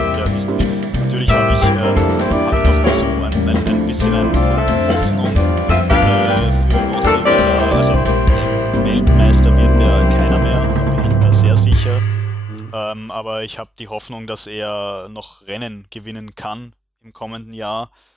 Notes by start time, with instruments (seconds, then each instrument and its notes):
Already playing: upright bass E2, steel-string acoustic guitar C3 G3 A#3 E4, saxophone section C4 G4 A#4 E5
0.14 ride
0.24 upright bass G2, steel-string acoustic guitar C3 G3 A#3 E4, kick, ride
0.48 grand piano G3 A#3 C4 D4 E4
0.59 steel-string acoustic guitar C3 G3 A#3 E4, upright bass D3, kick, hi-hat pedal, ride
0.82 ride
0.93 upright bass C3, steel-string acoustic guitar C3 G3 A#3 E4, kick, ride
1.28 upright bass A2, steel-string acoustic guitar C3 G3 A#3 E4, saxophone section C4 G4 A#4 E5, kick, snare, hi-hat pedal, ride
1.50 kick
1.62 upright bass G2, steel-string acoustic guitar C3 G3 A#3 E4, saxophone section E3 A#3 C4 G4, kick, ride
1.82 saxophone section G3 C4 E4 A#4, grand piano G3 A#3 C4 D4 E4
1.95 upright bass F2, steel-string acoustic guitar C3 G3 A#3 E4, saxophone section F3 A#3 D4 A4, kick, hi-hat pedal, ride
2.08 snare
2.18 saxophone section A#3 E4 G4 C5, snare, ride
2.30 upright bass E2, steel-string acoustic guitar E3 A#3 D4 G4, grand piano E3 G3 A#3 D4 E4, saxophone section A#3 E4 G4 D5, kick, ride
2.52 saxophone section D4 G4 A#4 E5, kick
2.64 upright bass D2, steel-string acoustic guitar E3 A#3 D4 G4, kick, hi-hat pedal, ride
2.84 grand piano G3 A3 A#3 C#4 G4, saxophone section A#3 E4 G4 C#5, snare, ride
2.98 upright bass C#2, steel-string acoustic guitar A2 G3 A#3 C#4
3.32 upright bass E2, steel-string acoustic guitar A2 G3 A#3 C#4, kick, hi-hat pedal, ride
3.54 snare
3.65 upright bass D2, steel-string acoustic guitar D3 A3 C4, grand piano F3 A3 C4 D4 E4, kick, ride
3.69 steel-string acoustic guitar F4
3.99 upright bass A#1, steel-string acoustic guitar D3 A3 C4 F4, saxophone section A3 D4 F4 C5, kick, hi-hat pedal, ride
4.22 grand piano F3 A3 C4 D4 E4
4.33 upright bass C2, steel-string acoustic guitar D3 A3 C4 F4, saxophone section C4 F4 A4 D5, kick, ride
4.57 saxophone section D4 A4 C5 E5
4.67 upright bass F2, steel-string acoustic guitar D3 A3 C4 F4, kick, hi-hat pedal, ride
4.90 saxophone section D4 A4 C5 F5, snare, ride
5.01 upright bass G2, steel-string acoustic guitar G2 F3 B3 D4, kick, ride
5.24 snare
5.35 upright bass E2, steel-string acoustic guitar G2 F3 B3 D4, saxophone section B3 F4 G4 D5, kick, hi-hat pedal, ride
5.57 ride
5.68 upright bass F2, steel-string acoustic guitar G2 F3 B3 D4, saxophone section C4 F4 A4 E5, kick, snare, ride
5.90 grand piano G3 A3 B3 D4 F4, saxophone section D4 G4 B4 F5, kick, crash
6.02 upright bass G2, steel-string acoustic guitar G2 F3 B3 D4, hi-hat pedal
6.25 saxophone section F4 B4 D5 G5, ride
6.35 upright bass C2, steel-string acoustic guitar C3 G3 A#3 E4, kick, ride
6.70 upright bass D2, steel-string acoustic guitar C3 G3 A#3 E4, saxophone section E3 A#3 C4 G4, kick, hi-hat pedal, ride
6.93 saxophone section E3 A#3 C4 G4, ride
7.03 upright bass E2, steel-string acoustic guitar C3 G3 A#3 E4, saxophone section F3 A#3 D4 A4, kick, ride
7.25 grand piano G3 A#3 C4 D4 E4, saxophone section C4 G4 A#4 D5, snare
7.37 upright bass D2, steel-string acoustic guitar C3 G3 A#3 E4, kick, hi-hat pedal, ride
7.58 saxophone section A#3 E4 G4 C5, ride
7.70 upright bass C2, steel-string acoustic guitar C3 G3 A#3, grand piano G3 A#3 C4 D4 E4, saxophone section A#3 E4 G4 D5, kick, ride
7.75 steel-string acoustic guitar E4
7.94 saxophone section A#3 E4 G4 C5, kick
8.05 upright bass A#1, steel-string acoustic guitar C3 G3 A#3 E4, saxophone section A#3 E4 G4 C5, kick, hi-hat pedal, ride
8.27 saxophone section A#3 E4 G4 C5, kick, crash
8.40 upright bass A1, steel-string acoustic guitar C3 G3 A#3 E4
8.73 upright bass G1, steel-string acoustic guitar C3 G3 A#3 E4, grand piano G3 A#3 C4 D4 E4, hi-hat pedal, high tom
8.85 high tom
8.94 grand piano C3, high tom
9.00 steel-string acoustic guitar C3, grand piano G3
9.07 upright bass C2, steel-string acoustic guitar G3, grand piano A#3, saxophone section A#3 E4 G4 C5, kick, crash
9.12 steel-string acoustic guitar A#3 E4, grand piano D4
9.19 grand piano E4
9.29 high tom
9.34 high tom
9.41 grand piano G4, high tom
9.49 grand piano A#4, high tom
9.57 grand piano D5
9.63 grand piano G5, high tom
9.68 high tom
9.74 grand piano A#5, high tom
9.85 grand piano D6, mid tom
9.96 grand piano G6, mid tom
10.02 mid tom
10.08 grand piano A#6, mid tom
10.19 mid tom
10.30 mid tom
10.36 mid tom
10.42 mid tom
10.53 mid tom
10.64 mid tom
10.70 mid tom
10.76 mid tom
10.87 mid tom
10.98 mid tom
11.04 floor tom
11.10 floor tom
11.21 floor tom
11.32 floor tom
11.38 floor tom
11.45 floor tom
11.56 floor tom
11.72 kick, crash